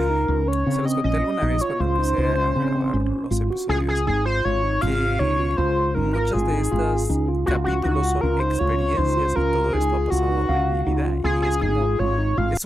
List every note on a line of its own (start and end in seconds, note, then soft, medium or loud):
0.00 0.24 C#2 medium
0.00 0.49 A#4 medium
0.10 0.41 D#4 medium
0.28 0.62 C#2 medium
0.47 0.63 C#4 medium
0.47 0.87 C#5 loud
0.66 1.00 C#3 medium
0.66 0.82 C4 medium
0.85 1.01 C4 medium
0.85 1.03 D#5 medium
1.04 1.21 A#1 medium
1.04 1.35 C#4 medium
1.04 1.63 D#5 medium
1.42 1.59 A#1 medium
1.42 1.58 D#4 medium
1.61 1.77 F4 medium
1.61 1.82 C#5 medium
1.80 2.14 C#2 medium
1.80 1.96 F4 medium
1.80 3.32 C5 loud
1.99 2.30 D#4 medium
2.18 2.52 C#2 medium
2.37 2.52 C#4 medium
2.56 2.90 C#3 medium
2.56 2.71 C4 medium
2.75 2.90 C4 medium
2.93 3.11 G#1 medium
2.93 3.25 C#4 medium
3.30 3.48 G#1 medium
3.30 3.47 F4 medium
3.50 3.66 F#4 medium
3.69 4.08 C#2 medium
3.69 4.00 F4 medium
3.69 3.78 G#4 medium
3.88 4.06 G#4 medium
4.07 4.41 G#1 medium
4.07 4.22 D#4 medium
4.07 4.25 G#4 medium
4.26 4.41 F4 medium
4.26 4.46 C5 medium
4.45 4.79 G#1 medium
4.45 4.61 F4 medium
4.45 4.83 C#5 loud
4.64 4.79 D#4 medium
4.81 5.16 G#1 medium
4.81 5.14 F4 medium
4.81 5.21 F5 loud
5.19 5.54 C#2 medium
5.19 5.36 D#4 medium
5.19 5.58 C#5 loud
5.39 5.55 F4 medium
5.57 5.98 C#2 loud
5.57 5.89 F4 medium
5.57 5.96 C5 loud
5.94 6.30 G#1 medium
5.94 6.12 D#4 medium
5.94 6.12 A#4 medium
6.13 6.31 F4 medium
6.13 6.34 A#4 medium
6.33 6.68 G#1 medium
6.33 6.49 F4 medium
6.33 7.28 G#4 loud
6.53 6.68 D#4 medium
6.72 7.06 G#1 medium
6.72 7.03 F4 medium
7.09 7.43 C#2 medium
7.09 7.25 D#4 medium
7.28 7.44 F4 medium
7.46 7.81 C#2 medium
7.46 7.78 F4 medium
7.46 7.55 F#4 medium
7.64 7.82 F#4 medium
7.83 8.19 C#2 medium
7.83 8.01 D#4 medium
7.83 8.22 F#4 medium
8.04 8.20 F4 medium
8.21 8.57 C#2 medium
8.21 8.38 F4 medium
8.21 8.41 A#4 medium
8.39 8.58 D#4 medium
8.39 8.60 C5 medium
8.59 8.94 C#2 medium
8.59 8.91 F4 medium
8.59 8.99 C#5 medium
8.97 9.32 C#2 medium
8.97 9.14 D#4 medium
8.97 9.37 C5 loud
9.17 9.33 F4 medium
9.36 9.70 C#2 medium
9.36 9.67 F4 medium
9.36 9.74 A#4 loud
9.73 10.08 C#2 medium
9.73 9.89 D#4 medium
9.73 10.12 G#4 medium
9.93 10.08 F4 medium
10.10 10.45 C#2 medium
10.10 10.27 F4 medium
10.10 11.05 F#4 medium
10.31 10.46 D#4 medium
10.49 10.83 C#2 medium
10.49 10.80 F5 medium
10.86 11.20 C#2 medium
10.86 11.02 D#4 medium
11.05 11.21 F4 medium
11.24 11.63 C#2 medium
11.24 11.55 F4 medium
11.24 11.42 G#4 medium
11.42 11.60 G#4 medium
11.61 11.95 G#1 medium
11.61 11.77 D#4 medium
11.61 12.01 G#4 medium
11.81 11.96 F4 medium
11.99 12.33 G#1 medium
11.99 12.15 F4 medium
11.99 12.39 C#5 medium
12.18 12.34 D#4 medium
12.37 12.57 G#1 medium
12.37 12.57 F4 medium
12.37 12.57 F5 medium